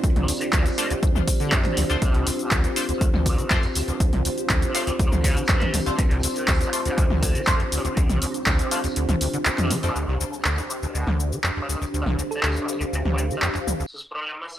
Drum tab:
HH |xxoxxxoxx-oxxxox|xxoxxxoxx-oxxxox|xxoxxxoxx-oxxxox|xxoxxxoxx-oxxxox|
SH |x-xxxxxxxxxxx-xx|x-xxxxxxx-xxx-xx|x-xxxxxxxxxxx-xx|x-xxxxxxx-xxx-xx|
CP |----x-------xx--|----x-------x---|----x-------xx--|----x-------x---|
T2 |-o-------o---oo-|---------o------|-o-------o---oo-|---------o------|
BD |o---o---o-o-o---|o---o---o-o-o---|o---o---o-o-o---|o---o---o-o-o---|

HH |xxoxxxoxxxoxxxox|----------------|----------------|
SH |xxxxxxxxxxxxxxxx|x-xxxxxxx-xxx-xx|x-xxxxxxx-xxxxxx|
CP |----x-------xx--|----x-------x---|----x-------xx--|
T2 |-o-------o---oo-|---------o------|-o-------o----o-|
BD |o---o-----------|----------------|----------------|